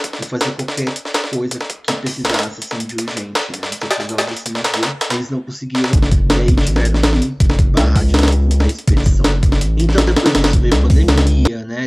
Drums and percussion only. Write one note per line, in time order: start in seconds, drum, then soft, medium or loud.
0.04 kick loud
0.04 closed hi-hat medium
0.13 snare soft
0.22 kick loud
0.22 closed hi-hat medium
0.41 snare loud
0.41 closed hi-hat medium
0.59 kick medium
0.59 closed hi-hat medium
0.68 snare medium
0.77 closed hi-hat medium
0.87 snare medium
0.96 closed hi-hat medium
1.05 snare soft
1.14 snare loud
1.14 closed hi-hat medium
1.24 snare soft
1.33 closed hi-hat medium
1.51 kick loud
1.51 closed hi-hat medium
1.61 snare medium
1.70 kick loud
1.70 closed hi-hat medium
1.88 snare loud
1.88 closed hi-hat medium
2.06 kick medium
2.06 open hi-hat medium
2.25 snare medium
2.25 closed hi-hat medium
2.30 snare medium
2.30 closed hi-hat medium
2.34 snare medium
2.34 closed hi-hat medium
2.39 snare medium
2.39 closed hi-hat medium
2.43 closed hi-hat medium
2.62 closed hi-hat medium
2.71 snare medium
2.80 closed hi-hat medium
2.89 closed hi-hat soft
2.98 kick loud
2.98 closed hi-hat medium
3.08 snare soft
3.17 kick loud
3.17 closed hi-hat medium
3.35 snare loud
3.35 closed hi-hat medium
3.54 kick medium
3.54 closed hi-hat medium
3.63 snare medium
3.72 closed hi-hat medium
3.81 snare medium
3.91 snare loud
3.91 closed hi-hat medium
4.00 snare soft
4.09 closed hi-hat medium
4.18 snare loud
4.18 closed hi-hat medium
4.27 snare soft
4.37 closed hi-hat medium
4.46 kick loud
4.46 closed hi-hat medium
4.55 snare medium
4.64 snare loud
4.64 closed hi-hat medium
4.74 snare loud
4.74 closed hi-hat medium
4.83 snare loud
4.83 closed hi-hat medium
5.01 snare loud
5.01 closed hi-hat medium
5.10 snare loud
5.10 closed hi-hat medium
5.75 snare medium
5.84 snare medium
5.93 kick loud
5.93 closed hi-hat medium
6.02 snare soft
6.12 kick medium
6.12 closed hi-hat medium
6.30 snare loud
6.30 closed hi-hat medium
6.48 kick loud
6.48 closed hi-hat medium
6.57 snare medium
6.67 closed hi-hat medium
6.76 snare medium
6.85 closed hi-hat medium
6.94 snare soft
7.03 snare loud
7.03 closed hi-hat medium
7.13 snare soft
7.22 closed hi-hat medium
7.40 kick loud
7.40 closed hi-hat medium
7.50 snare medium
7.59 kick loud
7.59 closed hi-hat medium
7.77 snare loud
7.77 closed hi-hat medium
7.96 kick medium
7.96 open hi-hat medium
8.14 snare medium
8.14 closed hi-hat medium
8.19 snare medium
8.19 closed hi-hat medium
8.23 snare medium
8.23 closed hi-hat medium
8.28 snare medium
8.28 closed hi-hat medium
8.32 closed hi-hat medium
8.51 closed hi-hat medium
8.60 snare medium
8.69 closed hi-hat medium
8.79 closed hi-hat soft
8.88 kick loud
8.88 closed hi-hat medium
8.97 snare soft
9.06 kick medium
9.06 closed hi-hat medium
9.24 snare loud
9.24 closed hi-hat medium
9.43 kick loud
9.43 closed hi-hat medium
9.52 snare medium
9.61 closed hi-hat medium
9.80 closed hi-hat medium
9.89 snare soft
9.98 snare loud
9.98 closed hi-hat medium
10.07 snare soft
10.16 snare loud
10.16 closed hi-hat medium
10.26 snare loud
10.26 closed hi-hat medium
10.35 snare loud
10.35 closed hi-hat medium
10.44 snare loud
10.44 closed hi-hat medium
10.53 kick loud
10.53 closed hi-hat medium
10.72 snare loud
10.72 closed hi-hat medium
10.90 kick loud
10.90 open hi-hat medium
11.08 snare loud
11.08 closed hi-hat medium
11.18 snare loud
11.18 closed hi-hat medium
11.27 closed hi-hat medium